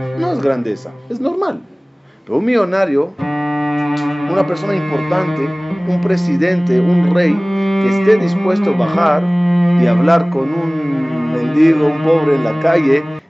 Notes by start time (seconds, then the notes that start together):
Already playing: C3
3.19 D3
4.39 D#3
5.70 G3
5.78 F3
6.42 F3
7.29 G#3
7.36 G3
8.19 F3
8.34 G3
8.49 G#3
8.61 G3
8.72 F3
8.83 D#3
8.93 G3
9.08 F3
10.38 D#3